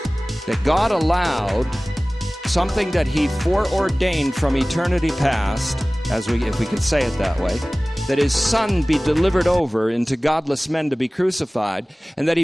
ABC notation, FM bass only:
X:1
M:4/4
L:1/16
Q:"Swing 16ths" 1/4=125
K:Ador
V:1 name="FM bass" clef=bass
A,,, z A,,, z3 G,,, z4 A,,, z A,,, G,,, G,,, | z2 G,,, z3 D,,, z G,, z D,,4 C,, z | C,, z C,, z3 G,,, z4 C,, z C,, C,, C,, | z2 B,,, z3 A,,, z F,,, z F,,,4 D,, z |
A,,, z A,,, z3 G,,, z4 A,,, z A,,, G,,, G,,, |]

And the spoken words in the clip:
That God allowed something that He foreordained from eternity past, as we, if we could say it that way, that his son be delivered over into godless men to be crucified, and that he